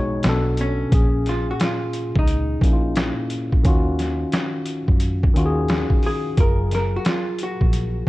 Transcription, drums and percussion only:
0.23 snare medium
0.23 closed hi-hat medium
0.57 closed hi-hat medium
0.92 kick loud
0.92 closed hi-hat medium
1.26 snare soft
1.26 closed hi-hat medium
1.60 snare medium
1.60 closed hi-hat medium
1.93 closed hi-hat medium
2.15 kick medium
2.27 closed hi-hat medium
2.61 kick medium
2.61 closed hi-hat medium
2.96 snare loud
2.96 closed hi-hat medium
3.30 closed hi-hat medium
3.52 kick medium
3.65 kick loud
3.65 closed hi-hat medium
3.99 snare soft
3.99 closed hi-hat medium
4.32 snare medium
4.32 closed hi-hat medium
4.66 closed hi-hat medium
4.88 kick medium
5.00 closed hi-hat medium
5.23 kick loud
5.36 closed hi-hat medium
5.68 snare medium
5.68 closed hi-hat medium
5.90 kick medium
6.03 open hi-hat soft
6.37 kick loud
6.37 closed hi-hat medium
6.71 snare soft
6.71 closed hi-hat medium
7.05 snare medium
7.05 closed hi-hat medium
7.39 closed hi-hat medium
7.61 kick medium
7.73 closed hi-hat medium

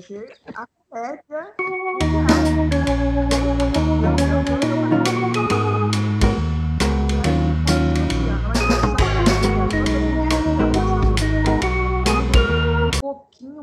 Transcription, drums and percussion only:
2.00 ride soft
2.29 snare medium
2.29 ride medium
2.45 hi-hat pedal medium
2.72 ride soft
2.87 ride soft
3.31 cross-stick medium
3.31 hi-hat pedal medium
3.31 ride medium
3.60 ride soft
3.74 ride medium
4.18 hi-hat pedal medium
4.18 ride medium
4.46 ride soft
4.62 ride medium
5.05 cross-stick medium
5.05 hi-hat pedal medium
5.05 ride medium
5.34 ride soft
5.50 ride medium
5.93 hi-hat pedal soft
5.93 ride medium
6.21 kick medium
6.21 ride medium
6.80 cross-stick medium
6.80 hi-hat pedal medium
6.80 ride medium
7.09 ride soft
7.24 ride medium
7.67 hi-hat pedal medium
7.67 ride medium
7.95 ride soft
8.10 ride medium
8.54 snare soft
8.54 hi-hat pedal medium
8.69 snare medium
8.83 mid tom medium
8.98 kick medium
8.98 crash medium
9.26 snare medium
9.26 ride medium
9.42 hi-hat pedal medium
9.70 ride soft
9.86 ride medium
10.30 cross-stick medium
10.30 hi-hat pedal soft
10.30 ride medium
10.74 ride medium
11.03 kick soft
11.17 hi-hat pedal medium
11.17 ride medium
11.46 ride soft
11.62 ride medium
12.06 cross-stick medium
12.06 hi-hat pedal soft
12.06 ride medium
12.33 kick medium
12.33 ride medium
12.93 hi-hat pedal medium
12.93 ride medium

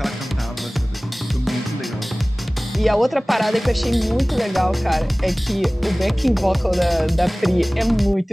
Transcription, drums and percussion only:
0.04 snare loud
0.04 closed hi-hat medium
0.12 mid tom soft
0.21 closed hi-hat medium
0.31 kick loud
0.31 mid tom medium
0.39 closed hi-hat medium
0.57 closed hi-hat medium
0.57 mid tom medium
0.57 tambourine medium
0.76 kick loud
0.76 closed hi-hat medium
0.76 mid tom medium
0.94 closed hi-hat medium
1.03 mid tom soft
1.12 closed hi-hat medium
1.12 tambourine medium
1.21 mid tom medium
1.30 kick loud
1.30 closed hi-hat medium
1.47 snare loud
1.47 closed hi-hat medium
1.47 mid tom medium
1.66 closed hi-hat medium
1.66 mid tom medium
1.84 closed hi-hat medium
1.93 mid tom medium
2.02 closed hi-hat medium
2.02 tambourine medium
2.11 mid tom medium
2.21 kick loud
2.21 closed hi-hat medium
2.39 closed hi-hat medium
2.39 mid tom medium
2.48 kick medium
2.56 closed hi-hat medium
2.56 mid tom medium
2.56 tambourine medium
2.75 kick loud
2.75 closed hi-hat medium
2.83 mid tom soft
3.29 snare medium
3.41 snare medium
3.54 snare medium
3.65 kick loud
3.65 closed hi-hat medium
3.65 mid tom medium
3.83 closed hi-hat medium
3.83 mid tom medium
3.92 kick medium
3.92 tambourine medium
4.01 closed hi-hat medium
4.10 mid tom medium
4.20 kick loud
4.20 closed hi-hat medium
4.29 mid tom medium
4.29 tambourine soft
4.38 snare loud
4.38 closed hi-hat soft
4.55 closed hi-hat medium
4.55 mid tom soft
4.74 closed hi-hat medium
4.74 mid tom medium
4.92 closed hi-hat medium
5.01 mid tom medium
5.10 kick loud
5.10 closed hi-hat loud
5.19 mid tom medium
5.28 closed hi-hat medium
5.37 kick medium
5.37 tambourine medium
5.46 closed hi-hat loud
5.46 mid tom medium
5.64 kick loud
5.64 closed hi-hat medium
5.64 mid tom medium
5.83 snare loud
5.83 closed hi-hat medium
5.92 mid tom soft
6.01 closed hi-hat medium
6.10 kick loud
6.10 mid tom medium
6.19 closed hi-hat medium
6.28 kick medium
6.37 closed hi-hat medium
6.37 mid tom soft
6.55 kick loud
6.55 closed hi-hat medium
6.55 mid tom medium
6.73 closed hi-hat medium
6.82 kick medium
6.82 mid tom medium
6.82 tambourine medium
6.90 closed hi-hat loud
7.00 mid tom medium
7.09 kick loud
7.09 closed hi-hat medium
7.18 tambourine soft
7.27 snare loud
7.27 closed hi-hat medium
7.27 mid tom soft
7.45 closed hi-hat medium
7.45 mid tom medium
7.63 closed hi-hat medium
7.72 mid tom medium
7.81 closed hi-hat medium
7.90 mid tom medium
7.99 kick loud
7.99 closed hi-hat medium

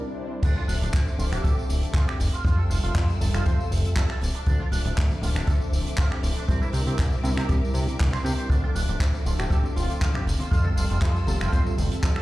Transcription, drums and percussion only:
0.43 kick loud
0.43 closed hi-hat medium
0.43 crash loud
0.43 tambourine soft
0.69 open hi-hat loud
0.69 tambourine medium
0.82 closed hi-hat medium
0.82 tambourine soft
0.93 kick loud
0.93 clap loud
0.93 closed hi-hat medium
1.08 tambourine soft
1.19 open hi-hat loud
1.19 tambourine medium
1.33 finger snap medium
1.33 closed hi-hat medium
1.33 tambourine soft
1.44 kick loud
1.44 closed hi-hat medium
1.44 tambourine soft
1.59 tambourine soft
1.69 open hi-hat loud
1.69 tambourine medium
1.83 closed hi-hat medium
1.83 tambourine soft
1.94 kick loud
1.94 clap loud
1.94 closed hi-hat medium
1.94 tambourine soft
2.09 finger snap medium
2.20 open hi-hat loud
2.20 tambourine medium
2.34 closed hi-hat medium
2.34 tambourine soft
2.45 kick loud
2.45 closed hi-hat medium
2.45 tambourine soft
2.71 open hi-hat loud
2.71 tambourine medium
2.84 closed hi-hat medium
2.84 tambourine soft
2.95 kick loud
2.95 clap loud
2.95 closed hi-hat medium
2.95 tambourine soft
3.10 tambourine soft
3.21 open hi-hat loud
3.21 tambourine medium
3.34 finger snap medium
3.34 closed hi-hat medium
3.34 tambourine soft
3.46 kick loud
3.46 closed hi-hat medium
3.46 tambourine soft
3.60 tambourine soft
3.72 open hi-hat loud
3.72 tambourine medium
3.85 closed hi-hat medium
3.85 tambourine soft
3.96 kick loud
3.96 clap loud
3.96 closed hi-hat medium
3.96 tambourine soft
4.10 finger snap medium
4.21 open hi-hat loud
4.21 tambourine medium
4.35 closed hi-hat medium
4.35 tambourine soft
4.46 kick loud
4.46 closed hi-hat medium
4.46 tambourine soft
4.72 open hi-hat loud
4.72 tambourine medium
4.85 closed hi-hat medium
4.85 tambourine soft
4.97 kick loud
4.97 clap loud
4.97 closed hi-hat medium
4.97 tambourine soft
5.11 tambourine soft
5.23 open hi-hat loud
5.23 tambourine medium
5.36 finger snap medium
5.36 closed hi-hat medium
5.36 tambourine soft
5.47 kick loud
5.47 closed hi-hat medium
5.47 tambourine soft
5.61 tambourine soft
5.73 open hi-hat loud
5.73 tambourine medium
5.87 closed hi-hat medium
5.87 tambourine soft
5.98 kick loud
5.98 clap loud
5.98 closed hi-hat medium
5.98 tambourine soft
6.12 finger snap medium
6.23 open hi-hat loud
6.23 tambourine medium
6.37 closed hi-hat medium
6.37 tambourine soft
6.49 kick loud
6.49 closed hi-hat medium
6.49 tambourine soft
6.63 tambourine soft
6.73 open hi-hat loud
6.73 tambourine medium
6.87 closed hi-hat medium
6.87 tambourine soft
6.98 kick loud
6.98 clap loud
6.98 closed hi-hat medium
6.98 tambourine soft
7.13 tambourine soft
7.23 open hi-hat medium
7.23 tambourine medium
7.37 finger snap medium
7.37 closed hi-hat medium
7.37 tambourine soft
7.49 kick loud
7.49 closed hi-hat medium
7.49 tambourine soft
7.65 tambourine soft
7.74 open hi-hat loud
7.74 tambourine medium
7.88 closed hi-hat medium
7.88 tambourine soft
7.99 kick loud
7.99 clap loud
7.99 closed hi-hat medium
7.99 tambourine soft
8.13 finger snap medium
8.13 tambourine soft
8.26 open hi-hat loud
8.26 tambourine medium
8.38 closed hi-hat medium
8.38 tambourine soft
8.50 kick loud
8.50 closed hi-hat medium
8.50 tambourine soft
8.75 open hi-hat loud
8.75 tambourine medium
8.89 closed hi-hat medium
8.89 tambourine soft
9.00 kick loud
9.00 clap loud
9.00 closed hi-hat medium
9.00 tambourine soft
9.15 tambourine soft
9.26 open hi-hat loud
9.26 tambourine medium
9.39 finger snap medium
9.39 closed hi-hat medium
9.39 tambourine soft
9.50 kick loud
9.50 closed hi-hat medium
9.50 tambourine soft
9.64 tambourine soft
9.64 low conga medium
9.76 open hi-hat loud
9.76 tambourine medium
9.90 closed hi-hat medium
9.90 tambourine soft
10.01 kick loud
10.01 clap loud
10.01 closed hi-hat medium
10.01 tambourine soft
10.14 finger snap medium
10.14 low conga medium
10.27 open hi-hat loud
10.27 tambourine medium
10.39 closed hi-hat medium
10.39 tambourine soft
10.39 high conga medium
10.39 low conga medium
10.52 kick loud
10.52 closed hi-hat medium
10.52 tambourine medium
10.64 high conga medium
10.77 open hi-hat loud
10.77 tambourine medium
10.90 closed hi-hat medium
10.90 tambourine soft
11.02 kick loud
11.02 clap loud
11.02 closed hi-hat medium
11.02 tambourine medium
11.16 tambourine soft
11.27 open hi-hat loud
11.27 tambourine medium
11.27 high conga medium
11.41 finger snap medium
11.41 closed hi-hat medium
11.41 tambourine soft
11.53 kick loud
11.53 closed hi-hat medium
11.53 tambourine medium
11.66 tambourine soft
11.66 low conga medium
11.78 open hi-hat loud
11.78 tambourine medium
11.78 high conga medium
11.92 closed hi-hat medium
11.92 tambourine soft
12.03 kick loud
12.03 clap loud
12.03 closed hi-hat medium
12.03 tambourine soft
12.16 finger snap medium
12.16 low conga medium

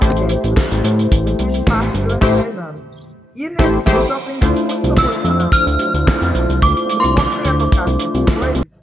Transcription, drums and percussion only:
0.02 kick loud
0.02 closed hi-hat medium
0.16 closed hi-hat soft
0.29 closed hi-hat medium
0.44 closed hi-hat medium
0.57 kick loud
0.57 snare loud
0.57 clap medium
0.72 closed hi-hat medium
0.84 closed hi-hat medium
0.99 closed hi-hat soft
1.12 kick loud
1.12 closed hi-hat medium
1.27 closed hi-hat medium
1.39 closed hi-hat medium
1.54 closed hi-hat medium
1.67 kick loud
1.67 snare loud
1.67 clap medium
1.82 closed hi-hat medium
1.95 closed hi-hat medium
2.09 closed hi-hat medium
2.22 kick loud
2.22 snare loud
2.22 crash medium
3.59 kick loud
3.59 snare loud
3.87 kick loud
3.87 snare loud
3.87 crash medium
4.42 kick loud
4.42 closed hi-hat loud
4.56 closed hi-hat soft
4.69 closed hi-hat medium
4.84 closed hi-hat medium
4.97 kick loud
4.97 snare loud
4.97 clap medium
5.12 closed hi-hat medium
5.25 closed hi-hat medium
5.40 closed hi-hat medium
5.52 kick loud
5.52 closed hi-hat loud
5.67 closed hi-hat medium
5.79 closed hi-hat medium
5.95 closed hi-hat medium
6.07 kick loud
6.07 snare loud
6.07 clap loud
6.22 closed hi-hat medium
6.35 closed hi-hat medium
6.50 closed hi-hat medium
6.62 kick loud
6.62 closed hi-hat loud
6.77 closed hi-hat medium
6.90 closed hi-hat medium
7.04 closed hi-hat medium
7.17 kick loud
7.17 snare loud
7.17 clap medium
7.32 closed hi-hat medium
7.45 closed hi-hat medium
7.60 closed hi-hat medium
7.72 kick loud
7.72 closed hi-hat loud
7.87 closed hi-hat medium
7.99 closed hi-hat medium
8.15 closed hi-hat medium
8.28 kick loud
8.28 snare loud
8.28 clap medium
8.42 closed hi-hat medium
8.55 closed hi-hat medium

